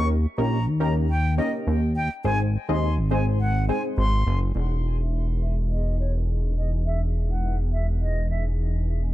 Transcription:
Already playing: D#2 A#3 C#4 D#4 G4 A#4
0.38 A#1 A#3 C#4 D#4 G4 A#4 A#5
0.67 D#2
0.80 A#3 C#4 D#4 G4 A#4 A#5
1.09 G5
1.38 A#3 C#4 D#4 G4 A#4 D#5
1.67 D#2
1.96 G5
2.24 G#1 G#3 C4 D#4 G#4 C5 G#5
2.69 D#2 G#3 C4 D#4 G#4 D#5 C6
2.98 G#1
3.11 G#3 C4 D#4 G#4 C5 G#5
3.40 F#5
3.69 G#3 C4 D#4 G#4 C5 G#5
3.98 G#1 C6
4.27 F#1
4.55 E1 B3 D#4 E4 G#4 F#5
5.00 E5
5.42 E5
5.71 D#5
6.00 C#5
6.57 D#5
6.86 E5
7.30 F#5
7.73 E5
8.02 D#5
8.30 E5

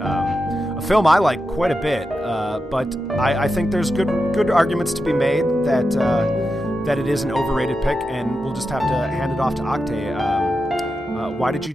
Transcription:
0.03 G1 G5
0.47 A#3
0.81 D#4
1.15 G4
1.47 A#4
1.64 F5
1.81 G4
2.11 A#4 D#5
2.47 D#4
2.80 A#3
3.10 G#1 D5
3.44 G#3
3.78 B3
4.08 F4 C#5
4.44 G#4
4.77 F4
5.06 G#4 B4
5.40 B3
5.72 G#3
6.00 A1 C#5
6.35 G3
6.64 A3
6.96 E4
7.26 G4
7.36 A#5
7.56 A4
7.86 G4 A5
8.22 A3
8.52 G3
8.80 D2 A5
9.12 F3
9.43 A3
9.76 D4
10.06 F4
10.19 G5
10.40 A4
10.71 F4 F5
11.08 A3
11.40 F3

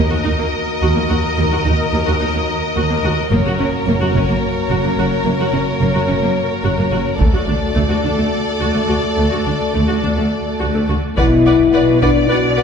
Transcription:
Already playing: A#3 F#4 A#4 D#5
0.11 D#2 F#4
0.25 D#2 D#4
0.39 D#2 A#3
0.81 D#2 F#4
0.96 D#2 A#3
1.10 D#2 F#4
1.38 D#2 A#3
1.52 D#2 F#4
1.64 D#2 D#4
1.93 D#2 A#3
2.07 D#2 F#4
2.20 D#2 D#4
2.35 D#2 A#3
2.76 D#2 F#4
2.90 D#2 A#3
3.04 D#2 F#4
3.31 F#1 F#2 A#3 F#4 A#4 C#5, taiko
3.46 F#2 F#4
3.59 F#1 F#2 C#4
3.86 F#1 F#2 A#3
4.01 F#2 F#4
4.14 F#1 F#2 C#4, taiko
4.28 F#2 A#3
4.70 F#1 F#2 F#4
4.84 F#2 A#3
4.98 F#1 F#2 F#4
5.25 F#1 F#2 A#3
5.39 F#2 F#4
5.53 F#1 F#2 C#4
5.80 F#1 F#2 A#3
5.94 F#2 F#4
6.08 F#1 F#2 C#4
6.22 F#2 A#3
6.63 F#1 F#2 F#4
6.78 F#2 A#3
6.91 F#1 F#2 F#4
7.19 D2 A3 F#4 A4 D5, taiko
7.33 D2 F#4
7.46 D2 D4
7.75 D2 A3
7.88 D2 F#4
8.03 D2 D4
8.17 D2 A3
8.61 D2 F#4
8.75 D2 A3
8.88 D2 F#4
9.17 D2 A3
9.31 D2 F#4
9.46 D2 D4
9.74 D2 A3
9.88 D2 F#4
10.03 D2 D4
10.17 D2 A3
10.60 D2 F#4
10.74 D2 A3
10.88 D2 F#4
11.17 B1 B2 E4 B4 D5 F#5, taiko, impact
11.46 B4 D5 F#5
11.73 B1 B2 B4 D5 F#5
12.01 D4 B4 D5 F#5, taiko
12.28 B1 B2 F#4 B4 D5 F#5
12.57 B4 D5 F#5

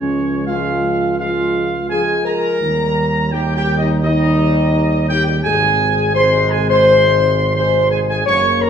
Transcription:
Already playing: C#2 F3 G#3 C#4 C#5
0.47 F3 G#3 F4 F5
1.18 F3 G#3 F4 F5
1.90 F3 G#3 G#4 G#5
2.25 A#4 A#5
2.61 D#2 D#3 G3
3.32 D#3 G3 G4 G5
3.56 G4 G5
3.78 D#4 D#5
4.03 D#3 G3 D#4 D#5
5.09 G4 G5
5.26 G4 G5
5.44 G#1 C3 G#3 G#4 G#5
6.15 C3 G#3 C5 C6
6.50 G#4 G#5
6.69 C5 C6
7.55 C3 G#3 C5 C6
7.91 G#4 G#5
8.09 G#4 G#5
8.25 F#1 C#3 A#3 C#5 C#6
8.62 A#4 A#5

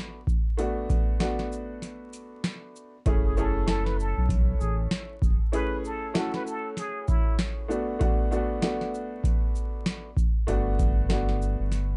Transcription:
Already playing: A3 B3 D4 F#4
0.27 kick, shaker
0.57 A3 B3 D4 F#4, closed hi-hat
0.90 kick, closed hi-hat, shaker
1.19 A3 B3 D4 F#4, snare, closed hi-hat
1.39 snare
1.52 shaker
1.82 snare, closed hi-hat
2.13 closed hi-hat, shaker
2.44 snare, closed hi-hat
2.76 shaker
3.06 F#1 A3 C#4 E4 G#4, kick, closed hi-hat
3.24 G#4
3.37 A3 C#4 E4 G#4 A4, shaker
3.66 A3 C#4 E4 A4, snare, closed hi-hat
3.85 B4, snare
4.00 A4, shaker
4.17 B1
4.29 kick, closed hi-hat
4.60 A1 G#4, shaker
4.91 snare, closed hi-hat
5.22 F#1, kick, shaker
5.52 A3 C#4 E4 G#4 B4, closed hi-hat
5.85 A4, shaker
6.14 A3 C#4 E4 F#4 A4, snare, closed hi-hat
6.34 B4, snare
6.46 A4, shaker
6.77 G#4, snare, closed hi-hat
7.08 E4, kick, shaker
7.39 snare, closed hi-hat
7.68 A3 B3 D4 F#4, shaker
7.99 A3 B3 D4 F#4, kick, closed hi-hat
8.31 A3 B3 D4 F#4, shaker
8.62 A3 B3 D4 F#4, snare, closed hi-hat
8.81 snare
8.95 shaker
9.24 kick, closed hi-hat
9.56 shaker
9.86 snare, closed hi-hat
10.17 kick, shaker
10.47 G1 A3 B3 D4 F#4, closed hi-hat
10.79 kick, closed hi-hat, shaker
11.09 A3 B3 D4 F#4, snare, closed hi-hat
11.29 snare
11.42 shaker
11.60 G1
11.72 snare, closed hi-hat

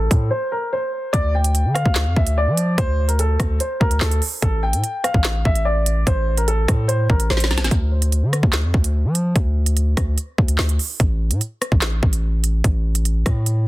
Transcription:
Already playing: A4
0.11 A2, kick, closed hi-hat
0.31 C5
0.52 A#4
0.73 C5
1.13 D2 D5, kick, closed hi-hat
1.35 G5
1.44 closed hi-hat
1.55 closed hi-hat
1.65 D3
1.74 F5, cross-stick, closed hi-hat
1.86 D2, kick
1.95 snare, clap, closed hi-hat
2.06 F2
2.16 D2 E5, kick
2.27 closed hi-hat
2.38 D5
2.47 F3
2.57 closed hi-hat
2.78 D2 C5, kick, closed hi-hat
3.08 A#4, closed hi-hat
3.19 A4, closed hi-hat
3.40 D2, kick, cross-stick, closed hi-hat
3.60 C5, closed hi-hat
3.80 D2 A#4, kick
3.91 closed hi-hat
4.00 D2 A4, snare, clap
4.11 closed hi-hat
4.22 open hi-hat
4.42 A1 A4, kick, closed hi-hat
4.63 G5
4.73 A2, closed hi-hat
4.84 closed hi-hat
5.04 F5, cross-stick, closed hi-hat
5.14 A1, kick
5.24 snare, clap, closed hi-hat
5.45 A1 E5, kick
5.55 closed hi-hat
5.65 D5
5.86 closed hi-hat
6.07 A1 C5, kick, closed hi-hat
6.38 A#4, closed hi-hat
6.48 A4, closed hi-hat
6.68 A2, kick, cross-stick, closed hi-hat
6.88 C5, closed hi-hat
7.09 A1 A#4, kick
7.20 closed hi-hat
7.30 A1 C5, snare
7.37 snare, closed hi-hat
7.44 snare
7.51 C2, snare, closed hi-hat
7.58 A1, snare, closed hi-hat
7.64 snare, closed hi-hat
7.71 D2, kick, closed hi-hat
8.02 closed hi-hat
8.12 closed hi-hat
8.22 D3
8.33 cross-stick, closed hi-hat
8.43 D2, kick
8.53 snare, clap, closed hi-hat
8.64 F2
8.74 D2, kick
8.84 closed hi-hat
9.05 F3
9.15 closed hi-hat
9.36 D2, kick, closed hi-hat
9.66 closed hi-hat
9.77 closed hi-hat
9.97 D2, kick, cross-stick, closed hi-hat
10.18 closed hi-hat
10.38 D2, kick
10.48 closed hi-hat
10.58 D2, snare, clap
10.69 closed hi-hat
10.79 open hi-hat
11.00 A1, kick, closed hi-hat
11.31 A2, closed hi-hat
11.41 closed hi-hat
11.62 cross-stick, closed hi-hat
11.72 A1, kick
11.81 snare, clap, closed hi-hat
12.03 A1, kick
12.13 closed hi-hat
12.44 closed hi-hat
12.64 A1, kick, closed hi-hat
12.95 closed hi-hat
13.05 closed hi-hat
13.26 A2, kick, cross-stick, closed hi-hat
13.46 closed hi-hat

